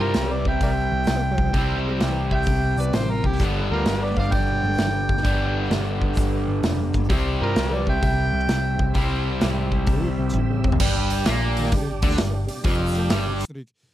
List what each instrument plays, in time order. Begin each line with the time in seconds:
Already playing: overdriven electric guitar C3 G3 C4 E4, tonewheel organ C4 G4 E5
0.00 picked electric bass G2, lead electric guitar F4, harmonica A#4
0.14 picked electric bass C2, snare, open hi-hat
0.32 lead electric guitar B4, harmonica D5
0.45 picked electric bass C2, lead electric guitar E5, harmonica G5, kick
0.61 picked electric bass C2, harmonica A#4 D5 G5, lead electric guitar E5, kick, open hi-hat
0.92 picked electric bass C2
1.07 picked electric bass C2, snare, open hi-hat
1.38 picked electric bass C2, kick
1.53 picked electric bass C2, overdriven electric guitar C3 G3 C4, kick, open hi-hat
1.57 overdriven electric guitar E4
2.01 picked electric bass C2, snare, open hi-hat
2.31 lead electric guitar E5, harmonica G5, kick
2.47 picked electric bass C2, kick, open hi-hat
2.77 picked electric bass C2, lead electric guitar B4, harmonica D5
2.93 picked electric bass A1, lead electric guitar G4, harmonica C5, snare, open hi-hat
3.10 lead electric guitar F4, harmonica A#4
3.24 picked electric bass C2, lead electric guitar E4, harmonica G4, kick
3.32 snare
3.40 picked electric bass G1, overdriven electric guitar G2 D3 G3 B3 D4, tonewheel organ B3 D4 G4, kick, open hi-hat
3.71 picked electric bass D2, lead electric guitar F4, harmonica A#4
3.86 picked electric bass G1, snare, open hi-hat
4.03 lead electric guitar B4, harmonica D5
4.17 picked electric bass G1, lead electric guitar D5, harmonica F5, kick
4.32 picked electric bass G1, lead electric guitar D5, harmonica G5, kick, open hi-hat
4.63 picked electric bass G1
4.78 picked electric bass G1, snare, open hi-hat
5.09 picked electric bass G1, kick
5.17 snare
5.23 picked electric bass G1, overdriven electric guitar G2 D3 G3 B3 D4, kick, open hi-hat
5.70 picked electric bass G1, snare, open hi-hat
6.02 kick
6.17 picked electric bass G1, kick, open hi-hat
6.48 picked electric bass G1
6.63 picked electric bass F1, snare, open hi-hat
6.94 picked electric bass G1, kick
7.09 picked electric bass C2, overdriven electric guitar C3 G3 C4 E4, tonewheel organ C4 G4 E5, kick, open hi-hat
7.41 picked electric bass G2, lead electric guitar F4, harmonica A#4
7.56 picked electric bass C2, snare, open hi-hat
7.73 lead electric guitar B4, harmonica D5
7.87 picked electric bass C2, lead electric guitar E5, harmonica G5, kick
8.03 picked electric bass C2, lead electric guitar E5, harmonica G5, kick, open hi-hat
8.33 picked electric bass C2
8.49 picked electric bass C2, snare, open hi-hat
8.79 picked electric bass C2, kick
8.94 picked electric bass C2, overdriven electric guitar C3 G3 C4 E4, kick, open hi-hat
9.41 picked electric bass C2, snare, open hi-hat
9.72 kick
9.87 picked electric bass C2, kick, open hi-hat
10.19 picked electric bass C2
10.34 picked electric bass A1, kick
10.64 picked electric bass F1, kick
10.72 floor tom
10.80 picked electric bass G1, overdriven electric guitar G2 G3, tonewheel organ G3 D4 G4, kick, crash
11.10 open hi-hat
11.26 picked electric bass A#1, overdriven electric guitar A#2 A#3, snare, open hi-hat
11.57 open hi-hat
11.65 snare
11.72 picked electric bass G1, overdriven electric guitar G2, kick, open hi-hat
12.02 picked electric bass D2, overdriven electric guitar D3 D4, kick, open hi-hat
12.11 snare
12.18 picked electric bass G1, overdriven electric guitar G2, snare, open hi-hat
12.48 open hi-hat
12.64 picked electric bass F1, overdriven electric guitar F2 F3, kick, open hi-hat
12.95 open hi-hat
13.10 picked electric bass G1, overdriven electric guitar G2 G3, snare, open hi-hat
13.41 open hi-hat